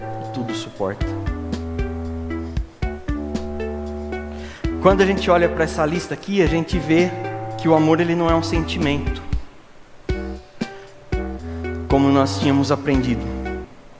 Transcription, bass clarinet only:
0.00 0.59 A2 medium
1.01 1.24 G2 medium
1.27 2.65 E2 medium
2.83 2.94 D2 medium
3.09 4.47 D2 medium
4.64 4.88 E2 medium
4.90 6.04 D2 medium
6.47 6.58 A2 medium
6.73 8.10 A2 medium
8.29 8.52 G2 medium
8.55 9.23 E2 medium
10.10 10.33 C2 medium
11.13 11.36 C2 medium
11.38 11.85 E2 medium
11.90 12.82 G2 loud
12.94 13.63 C2 medium

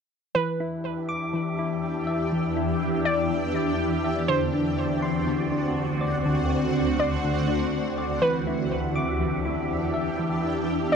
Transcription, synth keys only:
0.35 1.32 E3 medium
0.60 1.57 E4 medium
1.09 2.56 D6 loud
1.33 2.31 E3 medium
1.59 2.56 E4 medium
2.07 3.55 E5 medium
2.32 3.29 E3 medium
2.57 3.54 E4 medium
3.06 4.29 D6 medium
3.30 4.29 E3 medium
3.55 4.29 E4 medium
4.04 4.29 E5 medium
4.29 5.26 D3 loud
4.54 5.51 D4 medium
5.02 6.50 C6 medium
5.27 6.24 D3 medium
5.52 6.49 D4 medium
6.01 7.48 D5 medium
6.25 7.23 D3 medium
6.50 7.47 D4 medium
6.99 8.22 C6 medium
7.25 8.23 D3 medium
7.48 8.22 D4 medium
7.98 8.22 D5 medium
8.22 9.19 E3 medium
8.47 9.44 E4 medium
8.96 10.43 D6 loud
9.20 10.18 E3 medium
9.45 10.42 E4 medium
9.94 10.95 E5 medium
10.19 10.95 E3 medium
10.44 10.95 E4 medium

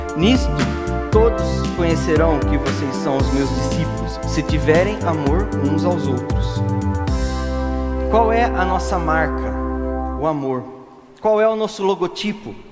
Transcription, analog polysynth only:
0.00 1.09 D4 medium
0.00 1.09 F4 medium
0.00 1.09 A4 medium
0.00 1.09 D5 medium
0.00 1.09 F5 medium
1.13 2.14 C4 medium
1.13 2.14 E4 medium
1.13 2.14 G4 medium
1.13 2.14 C5 medium
1.13 2.14 E5 medium
2.16 3.17 D4 medium
2.16 3.17 E4 medium
2.16 3.17 G4 medium
2.16 3.17 B4 medium
2.16 3.17 D5 medium
3.20 4.97 C4 medium
3.20 4.97 E4 medium
3.20 4.97 A4 medium
3.20 4.97 C5 medium
5.01 7.03 D4 medium
5.01 7.03 G4 medium
5.01 7.03 A4 medium
5.01 7.03 B4 medium
7.07 10.16 C4 medium
7.07 10.16 E4 medium
7.07 10.15 G4 medium
7.07 10.16 C5 medium

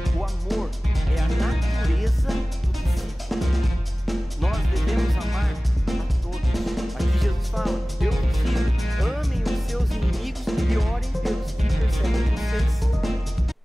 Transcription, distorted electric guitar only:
0.05 0.13 F3 medium
0.84 0.92 G#3 medium
0.95 1.03 D#3 medium
1.07 1.14 F3 medium
1.17 1.25 D#3 loud
1.29 1.51 A#3 medium
1.52 1.59 D#4 medium
1.62 1.84 G#3 medium
1.85 1.92 D#3 medium
2.30 2.37 C4 medium
2.74 2.79 D#4 medium
2.86 2.93 F3 medium
3.41 3.63 F3 medium
3.64 3.71 F3 medium
4.43 4.50 G#3 medium
4.53 4.61 D#3 medium
4.65 4.72 F3 medium
4.76 4.83 D#3 medium
4.87 5.08 A#3 medium
5.09 5.17 D#4 medium
5.20 5.42 G#3 medium
5.43 5.50 D#3 medium
5.88 5.95 C4 medium
6.33 6.37 D#4 medium
6.45 6.51 F3 medium
7.00 7.21 F3 medium
7.22 7.29 F3 medium
8.01 8.08 G#3 medium
8.12 8.19 D#3 medium
8.23 8.30 F3 medium
8.34 8.41 D#3 loud
8.45 8.67 A#3 medium
8.68 8.75 D#4 medium
8.79 9.00 G#3 medium
9.01 9.08 D#3 medium
9.46 9.53 C4 medium
9.91 9.95 D#4 medium
10.02 10.09 F3 medium
10.58 10.79 F3 medium
10.80 10.88 F3 medium
11.59 11.66 G#3 medium
11.70 11.77 D#3 medium
11.82 11.89 F3 medium
11.92 12.00 D#3 loud
12.04 12.25 A#3 medium
12.27 12.34 D#4 medium
12.37 12.58 G#3 loud
12.60 12.67 D#3 medium
13.05 13.12 C4 medium

